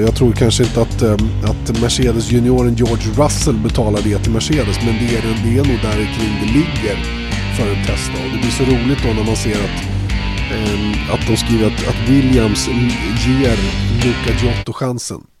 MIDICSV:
0, 0, Header, 1, 4, 480
1, 0, Start_track
1, 0, Key_signature, -2, "minor"
1, 0, Tempo, 556586
1, 63, Time_signature, 4, 2, 24, 8
1, 12633, End_track
2, 0, Start_track
2, 0, Title_t, "Distorted electric guitar"
2, 0, Program_c, 0, 30
2, 3911, Note_on_c, 0, 43, 94
2, 4380, Note_off_c, 0, 43, 0
2, 4384, Note_on_c, 0, 41, 83
2, 4619, Note_off_c, 0, 41, 0
2, 4625, Note_on_c, 0, 43, 62
2, 4819, Note_off_c, 0, 43, 0
2, 4867, Note_on_c, 0, 43, 86
2, 5100, Note_off_c, 0, 43, 0
2, 5111, Note_on_c, 0, 49, 85
2, 5583, Note_off_c, 0, 49, 0
2, 5590, Note_on_c, 0, 50, 87
2, 5822, Note_off_c, 0, 50, 0
2, 5829, Note_on_c, 0, 46, 86
2, 6302, Note_off_c, 0, 46, 0
2, 6303, Note_on_c, 0, 43, 84
2, 6779, Note_off_c, 0, 43, 0
2, 6782, Note_on_c, 0, 48, 90
2, 7258, Note_off_c, 0, 48, 0
2, 7261, Note_on_c, 0, 46, 83
2, 7498, Note_off_c, 0, 46, 0
2, 7507, Note_on_c, 0, 48, 89
2, 7741, Note_off_c, 0, 48, 0
2, 7752, Note_on_c, 0, 43, 93
2, 8224, Note_off_c, 0, 43, 0
2, 8229, Note_on_c, 0, 41, 91
2, 8462, Note_off_c, 0, 41, 0
2, 8465, Note_on_c, 0, 43, 65
2, 8660, Note_off_c, 0, 43, 0
2, 8707, Note_on_c, 0, 43, 85
2, 8941, Note_off_c, 0, 43, 0
2, 8954, Note_on_c, 0, 49, 95
2, 9425, Note_off_c, 0, 49, 0
2, 9430, Note_on_c, 0, 50, 80
2, 9663, Note_off_c, 0, 50, 0
2, 9668, Note_on_c, 0, 46, 90
2, 10142, Note_off_c, 0, 46, 0
2, 10153, Note_on_c, 0, 43, 80
2, 10624, Note_off_c, 0, 43, 0
2, 10627, Note_on_c, 0, 48, 89
2, 11101, Note_off_c, 0, 48, 0
2, 11112, Note_on_c, 0, 46, 81
2, 11343, Note_off_c, 0, 46, 0
2, 11351, Note_on_c, 0, 48, 79
2, 11582, Note_off_c, 0, 48, 0
2, 11592, Note_on_c, 0, 43, 102
2, 11822, Note_off_c, 0, 43, 0
2, 11833, Note_on_c, 0, 43, 74
2, 12022, Note_off_c, 0, 43, 0
2, 12069, Note_on_c, 0, 48, 103
2, 12300, Note_off_c, 0, 48, 0
2, 12306, Note_on_c, 0, 43, 107
2, 12633, Note_off_c, 0, 43, 0
2, 12633, End_track
3, 0, Start_track
3, 0, Title_t, "Fingered electric bass"
3, 0, Program_c, 1, 33
3, 63, Note_on_c, 1, 31, 77
3, 510, Note_off_c, 1, 31, 0
3, 538, Note_on_c, 1, 29, 78
3, 764, Note_off_c, 1, 29, 0
3, 771, Note_on_c, 1, 31, 64
3, 1001, Note_off_c, 1, 31, 0
3, 1024, Note_on_c, 1, 31, 79
3, 1248, Note_off_c, 1, 31, 0
3, 1268, Note_on_c, 1, 37, 83
3, 1713, Note_off_c, 1, 37, 0
3, 1745, Note_on_c, 1, 38, 85
3, 1968, Note_off_c, 1, 38, 0
3, 1984, Note_on_c, 1, 34, 77
3, 2432, Note_off_c, 1, 34, 0
3, 2462, Note_on_c, 1, 31, 88
3, 2911, Note_off_c, 1, 31, 0
3, 2947, Note_on_c, 1, 38, 76
3, 3170, Note_off_c, 1, 38, 0
3, 3187, Note_on_c, 1, 31, 79
3, 3410, Note_off_c, 1, 31, 0
3, 3432, Note_on_c, 1, 31, 57
3, 3653, Note_off_c, 1, 31, 0
3, 3664, Note_on_c, 1, 38, 75
3, 3889, Note_off_c, 1, 38, 0
3, 3903, Note_on_c, 1, 31, 70
3, 4352, Note_off_c, 1, 31, 0
3, 4384, Note_on_c, 1, 29, 84
3, 4609, Note_off_c, 1, 29, 0
3, 4625, Note_on_c, 1, 31, 63
3, 4850, Note_off_c, 1, 31, 0
3, 4864, Note_on_c, 1, 31, 73
3, 5089, Note_off_c, 1, 31, 0
3, 5108, Note_on_c, 1, 37, 78
3, 5554, Note_off_c, 1, 37, 0
3, 5590, Note_on_c, 1, 38, 81
3, 5812, Note_off_c, 1, 38, 0
3, 5829, Note_on_c, 1, 34, 78
3, 6276, Note_off_c, 1, 34, 0
3, 6299, Note_on_c, 1, 31, 87
3, 6750, Note_off_c, 1, 31, 0
3, 6788, Note_on_c, 1, 36, 75
3, 7235, Note_off_c, 1, 36, 0
3, 7267, Note_on_c, 1, 34, 75
3, 7491, Note_off_c, 1, 34, 0
3, 7507, Note_on_c, 1, 36, 87
3, 7732, Note_off_c, 1, 36, 0
3, 7748, Note_on_c, 1, 31, 83
3, 8195, Note_off_c, 1, 31, 0
3, 8229, Note_on_c, 1, 29, 85
3, 8453, Note_off_c, 1, 29, 0
3, 8471, Note_on_c, 1, 31, 64
3, 8694, Note_off_c, 1, 31, 0
3, 8710, Note_on_c, 1, 31, 87
3, 8933, Note_off_c, 1, 31, 0
3, 8950, Note_on_c, 1, 37, 85
3, 9397, Note_off_c, 1, 37, 0
3, 9432, Note_on_c, 1, 38, 85
3, 9655, Note_off_c, 1, 38, 0
3, 9672, Note_on_c, 1, 34, 76
3, 10118, Note_off_c, 1, 34, 0
3, 10147, Note_on_c, 1, 31, 84
3, 10595, Note_off_c, 1, 31, 0
3, 10630, Note_on_c, 1, 36, 71
3, 11076, Note_off_c, 1, 36, 0
3, 11105, Note_on_c, 1, 34, 75
3, 11330, Note_off_c, 1, 34, 0
3, 11354, Note_on_c, 1, 36, 77
3, 11574, Note_off_c, 1, 36, 0
3, 11593, Note_on_c, 1, 31, 94
3, 11813, Note_off_c, 1, 31, 0
3, 11825, Note_on_c, 1, 31, 79
3, 12049, Note_off_c, 1, 31, 0
3, 12060, Note_on_c, 1, 36, 93
3, 12286, Note_off_c, 1, 36, 0
3, 12313, Note_on_c, 1, 31, 94
3, 12633, Note_off_c, 1, 31, 0
3, 12633, End_track
4, 0, Start_track
4, 0, Title_t, "Drums"
4, 63, Note_on_c, 9, 36, 83
4, 64, Note_on_c, 9, 42, 69
4, 149, Note_off_c, 9, 36, 0
4, 151, Note_off_c, 9, 42, 0
4, 308, Note_on_c, 9, 42, 58
4, 394, Note_off_c, 9, 42, 0
4, 547, Note_on_c, 9, 42, 76
4, 552, Note_on_c, 9, 38, 94
4, 633, Note_off_c, 9, 42, 0
4, 638, Note_off_c, 9, 38, 0
4, 785, Note_on_c, 9, 42, 53
4, 872, Note_off_c, 9, 42, 0
4, 1026, Note_on_c, 9, 36, 95
4, 1026, Note_on_c, 9, 42, 74
4, 1112, Note_off_c, 9, 36, 0
4, 1112, Note_off_c, 9, 42, 0
4, 1266, Note_on_c, 9, 36, 88
4, 1271, Note_on_c, 9, 42, 56
4, 1352, Note_off_c, 9, 36, 0
4, 1358, Note_off_c, 9, 42, 0
4, 1505, Note_on_c, 9, 42, 77
4, 1511, Note_on_c, 9, 38, 93
4, 1592, Note_off_c, 9, 42, 0
4, 1597, Note_off_c, 9, 38, 0
4, 1745, Note_on_c, 9, 36, 81
4, 1748, Note_on_c, 9, 42, 53
4, 1832, Note_off_c, 9, 36, 0
4, 1834, Note_off_c, 9, 42, 0
4, 1984, Note_on_c, 9, 36, 87
4, 1984, Note_on_c, 9, 42, 74
4, 2070, Note_off_c, 9, 42, 0
4, 2071, Note_off_c, 9, 36, 0
4, 2227, Note_on_c, 9, 42, 55
4, 2313, Note_off_c, 9, 42, 0
4, 2462, Note_on_c, 9, 42, 70
4, 2467, Note_on_c, 9, 38, 101
4, 2548, Note_off_c, 9, 42, 0
4, 2553, Note_off_c, 9, 38, 0
4, 2704, Note_on_c, 9, 42, 47
4, 2790, Note_off_c, 9, 42, 0
4, 2834, Note_on_c, 9, 38, 26
4, 2920, Note_off_c, 9, 38, 0
4, 2944, Note_on_c, 9, 42, 69
4, 2945, Note_on_c, 9, 36, 91
4, 3030, Note_off_c, 9, 42, 0
4, 3031, Note_off_c, 9, 36, 0
4, 3186, Note_on_c, 9, 36, 91
4, 3188, Note_on_c, 9, 42, 50
4, 3272, Note_off_c, 9, 36, 0
4, 3274, Note_off_c, 9, 42, 0
4, 3419, Note_on_c, 9, 42, 66
4, 3424, Note_on_c, 9, 38, 94
4, 3505, Note_off_c, 9, 42, 0
4, 3510, Note_off_c, 9, 38, 0
4, 3665, Note_on_c, 9, 36, 84
4, 3665, Note_on_c, 9, 42, 48
4, 3751, Note_off_c, 9, 36, 0
4, 3751, Note_off_c, 9, 42, 0
4, 3901, Note_on_c, 9, 42, 62
4, 3905, Note_on_c, 9, 36, 85
4, 3987, Note_off_c, 9, 42, 0
4, 3991, Note_off_c, 9, 36, 0
4, 4144, Note_on_c, 9, 42, 55
4, 4230, Note_off_c, 9, 42, 0
4, 4382, Note_on_c, 9, 42, 75
4, 4387, Note_on_c, 9, 38, 97
4, 4468, Note_off_c, 9, 42, 0
4, 4473, Note_off_c, 9, 38, 0
4, 4625, Note_on_c, 9, 42, 47
4, 4712, Note_off_c, 9, 42, 0
4, 4866, Note_on_c, 9, 42, 80
4, 4868, Note_on_c, 9, 36, 94
4, 4953, Note_off_c, 9, 42, 0
4, 4954, Note_off_c, 9, 36, 0
4, 5107, Note_on_c, 9, 42, 59
4, 5108, Note_on_c, 9, 36, 99
4, 5193, Note_off_c, 9, 42, 0
4, 5195, Note_off_c, 9, 36, 0
4, 5341, Note_on_c, 9, 42, 77
4, 5346, Note_on_c, 9, 38, 100
4, 5427, Note_off_c, 9, 42, 0
4, 5432, Note_off_c, 9, 38, 0
4, 5589, Note_on_c, 9, 36, 92
4, 5590, Note_on_c, 9, 42, 51
4, 5676, Note_off_c, 9, 36, 0
4, 5677, Note_off_c, 9, 42, 0
4, 5829, Note_on_c, 9, 36, 87
4, 5829, Note_on_c, 9, 42, 80
4, 5915, Note_off_c, 9, 42, 0
4, 5916, Note_off_c, 9, 36, 0
4, 6071, Note_on_c, 9, 42, 58
4, 6158, Note_off_c, 9, 42, 0
4, 6309, Note_on_c, 9, 42, 75
4, 6314, Note_on_c, 9, 38, 105
4, 6395, Note_off_c, 9, 42, 0
4, 6400, Note_off_c, 9, 38, 0
4, 6551, Note_on_c, 9, 42, 51
4, 6637, Note_off_c, 9, 42, 0
4, 6788, Note_on_c, 9, 36, 98
4, 6788, Note_on_c, 9, 42, 68
4, 6874, Note_off_c, 9, 42, 0
4, 6875, Note_off_c, 9, 36, 0
4, 7031, Note_on_c, 9, 42, 55
4, 7118, Note_off_c, 9, 42, 0
4, 7265, Note_on_c, 9, 42, 68
4, 7270, Note_on_c, 9, 38, 92
4, 7351, Note_off_c, 9, 42, 0
4, 7356, Note_off_c, 9, 38, 0
4, 7506, Note_on_c, 9, 42, 49
4, 7507, Note_on_c, 9, 36, 88
4, 7593, Note_off_c, 9, 36, 0
4, 7593, Note_off_c, 9, 42, 0
4, 7748, Note_on_c, 9, 36, 92
4, 7748, Note_on_c, 9, 42, 68
4, 7834, Note_off_c, 9, 42, 0
4, 7835, Note_off_c, 9, 36, 0
4, 7988, Note_on_c, 9, 42, 50
4, 8074, Note_off_c, 9, 42, 0
4, 8227, Note_on_c, 9, 42, 75
4, 8232, Note_on_c, 9, 38, 102
4, 8313, Note_off_c, 9, 42, 0
4, 8318, Note_off_c, 9, 38, 0
4, 8470, Note_on_c, 9, 42, 50
4, 8557, Note_off_c, 9, 42, 0
4, 8710, Note_on_c, 9, 36, 88
4, 8710, Note_on_c, 9, 42, 74
4, 8796, Note_off_c, 9, 36, 0
4, 8796, Note_off_c, 9, 42, 0
4, 8949, Note_on_c, 9, 36, 86
4, 8950, Note_on_c, 9, 42, 54
4, 9035, Note_off_c, 9, 36, 0
4, 9036, Note_off_c, 9, 42, 0
4, 9192, Note_on_c, 9, 42, 78
4, 9198, Note_on_c, 9, 38, 97
4, 9279, Note_off_c, 9, 42, 0
4, 9284, Note_off_c, 9, 38, 0
4, 9431, Note_on_c, 9, 36, 90
4, 9436, Note_on_c, 9, 42, 54
4, 9518, Note_off_c, 9, 36, 0
4, 9522, Note_off_c, 9, 42, 0
4, 9673, Note_on_c, 9, 36, 90
4, 9680, Note_on_c, 9, 42, 75
4, 9759, Note_off_c, 9, 36, 0
4, 9766, Note_off_c, 9, 42, 0
4, 9915, Note_on_c, 9, 42, 65
4, 10002, Note_off_c, 9, 42, 0
4, 10156, Note_on_c, 9, 42, 77
4, 10161, Note_on_c, 9, 38, 91
4, 10243, Note_off_c, 9, 42, 0
4, 10248, Note_off_c, 9, 38, 0
4, 10404, Note_on_c, 9, 42, 52
4, 10490, Note_off_c, 9, 42, 0
4, 10634, Note_on_c, 9, 36, 92
4, 10640, Note_on_c, 9, 42, 76
4, 10720, Note_off_c, 9, 36, 0
4, 10726, Note_off_c, 9, 42, 0
4, 10880, Note_on_c, 9, 42, 54
4, 10966, Note_off_c, 9, 42, 0
4, 11120, Note_on_c, 9, 42, 75
4, 11125, Note_on_c, 9, 38, 96
4, 11206, Note_off_c, 9, 42, 0
4, 11211, Note_off_c, 9, 38, 0
4, 11354, Note_on_c, 9, 36, 90
4, 11358, Note_on_c, 9, 42, 50
4, 11440, Note_off_c, 9, 36, 0
4, 11444, Note_off_c, 9, 42, 0
4, 11594, Note_on_c, 9, 36, 98
4, 11602, Note_on_c, 9, 49, 122
4, 11602, Note_on_c, 9, 57, 56
4, 11680, Note_off_c, 9, 36, 0
4, 11688, Note_off_c, 9, 49, 0
4, 11688, Note_off_c, 9, 57, 0
4, 12082, Note_on_c, 9, 57, 66
4, 12087, Note_on_c, 9, 38, 116
4, 12168, Note_off_c, 9, 57, 0
4, 12173, Note_off_c, 9, 38, 0
4, 12313, Note_on_c, 9, 36, 112
4, 12399, Note_off_c, 9, 36, 0
4, 12555, Note_on_c, 9, 57, 69
4, 12633, Note_off_c, 9, 57, 0
4, 12633, End_track
0, 0, End_of_file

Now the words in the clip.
Jag tror kanske inte att, um, att Mercedes junioren George Russell betalar det till Mercedes, men det är, det är nog där kring det ligger för en testdag. Det blir så roligt då när man ser att um, att de skriver att, att Williams ger Luca Giotto chansen.